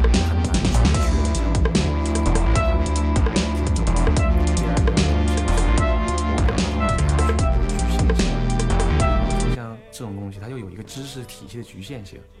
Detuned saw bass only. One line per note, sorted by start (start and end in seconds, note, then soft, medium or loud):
0.00 0.12 A#1 loud
0.74 0.83 A#1 medium
0.85 0.93 D2 loud
1.75 1.84 D2 loud
2.26 2.44 E1 medium
2.46 2.54 A1 loud
3.16 3.35 A1 loud
3.87 4.05 E1 loud
4.97 5.06 D2 loud
5.48 5.66 E1 loud
5.68 5.76 A1 loud
6.38 6.57 A1 loud
6.98 7.17 D2 loud
8.19 8.28 E1 loud
8.70 8.88 F1 loud
8.90 8.98 D2 loud